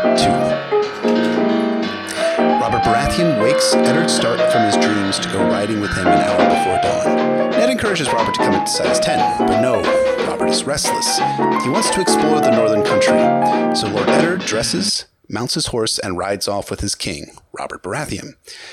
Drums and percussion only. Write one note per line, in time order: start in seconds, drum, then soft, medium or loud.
0.15 kick soft
0.15 hi-hat pedal medium
0.15 ride medium
0.49 kick soft
0.49 ride medium
0.82 kick soft
0.82 hi-hat pedal medium
0.82 ride medium
1.02 ride soft
1.15 kick soft
1.15 ride medium
1.48 kick soft
1.48 ride medium
1.82 kick soft
1.82 hi-hat pedal medium
1.82 ride medium
2.03 ride soft
2.16 kick soft
2.16 ride medium
2.49 kick soft
2.49 ride medium
2.83 kick soft
2.83 hi-hat pedal medium
2.83 ride medium
3.16 kick soft
3.16 ride medium
3.49 kick soft
3.49 ride medium
3.83 kick soft
3.83 hi-hat pedal medium
3.83 ride medium
4.03 ride soft
4.16 kick soft
4.16 ride medium
4.37 snare medium
4.49 kick soft
4.49 ride medium
4.83 kick soft
4.83 hi-hat pedal medium
4.83 ride medium
5.04 ride soft
5.16 kick soft
5.16 ride medium
5.49 kick soft
5.49 ride medium
5.71 kick medium
5.83 kick soft
5.83 ride medium
6.04 kick soft
6.16 hi-hat pedal medium
6.27 snare medium
6.38 snare loud
6.50 brush sweep soft
6.50 kick medium
6.50 snare soft
6.50 crash medium
6.83 kick soft
6.83 snare medium
6.83 hi-hat pedal medium
7.17 kick soft
7.17 snare soft
7.51 brush sweep soft
7.51 kick soft
7.51 snare soft
7.84 kick soft
7.84 snare medium
7.84 hi-hat pedal medium
8.05 snare soft
8.17 kick soft
8.17 snare medium
8.17 hi-hat pedal medium
8.39 snare soft
8.51 brush sweep soft
8.51 kick soft
8.51 snare soft
8.84 kick soft
8.84 snare medium
8.84 hi-hat pedal medium
9.05 snare soft
9.17 kick soft
9.17 snare soft
9.50 brush sweep soft
9.50 kick soft
9.50 snare soft
9.83 kick soft
9.83 snare medium
9.83 hi-hat pedal medium
10.05 snare soft
10.17 kick soft
10.17 snare soft
10.51 brush sweep medium
10.51 kick soft
10.51 snare soft
10.84 kick soft
10.84 snare medium
10.84 hi-hat pedal medium
11.05 snare soft
11.17 kick soft
11.17 snare soft
11.51 brush sweep medium
11.51 kick soft
11.51 snare soft
11.62 snare soft
11.74 snare soft
11.84 kick soft
11.84 snare medium
11.84 hi-hat pedal medium
12.18 kick soft
12.18 snare soft
12.51 brush sweep soft
12.51 kick soft
12.51 snare soft
12.85 kick soft
12.85 snare medium
12.85 hi-hat pedal medium
13.06 snare soft
13.18 kick soft
13.18 snare soft
13.51 brush sweep medium
13.51 kick soft
13.51 snare soft
13.85 mid tom medium
13.96 snare medium
14.07 snare medium
14.18 snare medium
14.18 hi-hat pedal medium
14.40 kick medium
14.40 crash medium
14.85 closed hi-hat soft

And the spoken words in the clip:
2. Robert Baratheon wakes Eddard Stark from his dreams to go riding with him an hour before dawn. Ned encourages Robert to come inside his tent, but no, Robert is restless. He wants to explore the northern country. So Lord Eddard dresses, mounts his horse, and rides off with his king, Robert Baratheon.